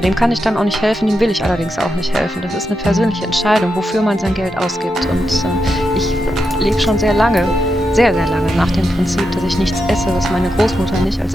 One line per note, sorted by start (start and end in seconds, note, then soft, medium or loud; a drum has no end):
0.00 2.85 D#3 medium
0.00 0.11 A#3 medium
0.00 0.38 D#4 soft
0.00 shaker medium
0.04 0.73 G4 medium
0.04 kick loud
0.22 shaker soft
0.39 1.08 D#4 medium
0.39 tambourine medium
0.57 shaker soft
0.72 1.78 G4 medium
0.72 clap medium
0.72 shaker medium
0.92 shaker soft
1.09 2.93 D#4 medium
1.09 tambourine medium
1.09 shaker soft
1.28 shaker soft
1.43 2.14 C4 medium
1.43 kick loud
1.43 shaker medium
1.62 shaker medium
1.79 2.49 G4 medium
1.79 clap medium
1.79 tambourine medium
1.79 shaker soft
1.98 shaker soft
2.13 4.24 C4 medium
2.13 clap loud
2.13 shaker medium
2.34 shaker soft
2.50 2.84 G4 medium
2.50 tambourine medium
2.67 shaker medium
2.84 6.34 F3 medium
2.84 3.56 A4 medium
2.84 kick loud
2.84 shaker medium
3.04 shaker soft
3.21 3.91 F4 medium
3.21 tambourine medium
3.40 shaker soft
3.55 4.59 A4 medium
3.55 clap loud
3.55 shaker medium
3.75 shaker medium
3.91 6.00 F4 medium
3.91 tambourine medium
3.91 shaker soft
4.11 shaker soft
4.25 4.94 C4 medium
4.25 kick loud
4.25 shaker medium
4.45 shaker medium
4.60 5.30 A4 medium
4.60 clap medium
4.60 tambourine medium
4.60 shaker soft
4.81 shaker soft
4.95 5.74 C4 medium
4.95 clap loud
4.95 shaker medium
5.16 shaker medium
5.31 5.66 A4 medium
5.31 tambourine medium
5.49 shaker medium
5.66 8.48 D3 medium
5.66 6.35 A4 medium
5.66 kick loud
5.66 shaker medium
5.86 shaker soft
6.00 6.72 F4 medium
6.00 tambourine medium
6.22 shaker soft
6.36 7.42 A4 medium
6.36 clap loud
6.36 shaker medium
6.57 shaker medium
6.72 8.83 F4 medium
6.72 tambourine medium
6.72 shaker soft
6.91 shaker soft
7.08 7.77 D4 medium
7.43 8.12 A4 medium
7.78 8.56 D4 medium
8.14 8.57 A4 medium
8.48 11.05 F3 medium
8.48 kick loud
8.48 crash loud
8.48 shaker medium
8.68 shaker soft
8.84 9.54 F4 medium
8.84 tambourine medium
8.84 shaker medium
9.03 shaker soft
9.18 9.90 A#4 medium
9.18 clap loud
9.18 shaker medium
9.38 shaker medium
9.54 9.73 D#4 medium
9.54 tambourine medium
9.54 shaker soft
9.72 11.02 F4 medium
9.72 shaker soft
9.89 10.58 A#4 medium
9.89 kick loud
9.89 shaker medium
10.08 shaker medium
10.24 11.05 C4 medium
10.24 clap medium
10.24 tambourine medium
10.24 shaker medium
10.44 shaker medium
10.58 11.05 A#4 medium
10.58 clap loud
10.58 shaker medium
10.80 shaker medium
10.94 11.05 C3 medium
10.94 tambourine medium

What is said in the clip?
Dem kann ich dann auch nicht helfen, dem will ich allerdings auch nicht helfen. Das ist eine persönliche Entscheidung, wofür man sein Geld ausgibt. Und äh, ich lebe schon sehr lange sehr, sehr lange nach dem Prinzip, dass ich nichts esse, was meine Großmutter nicht als